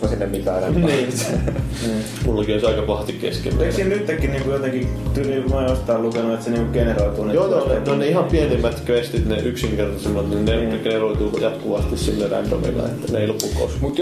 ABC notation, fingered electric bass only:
X:1
M:4/4
L:1/16
Q:"Swing 16ths" 1/4=69
K:Bbm
V:1 name="Fingered electric bass" clef=bass
B,,,3 z3 C,,4 A,,,2 D,,2 z =A,,, | B,,,2 z D,,2 z B,,, B,, z F,,2 z3 D,,2- | D,,3 z3 E,,4 _F,,2 D,,2 E,,2- | E,,2 z4 E,, E, z B,,,2 z A,, z E,, C,, |]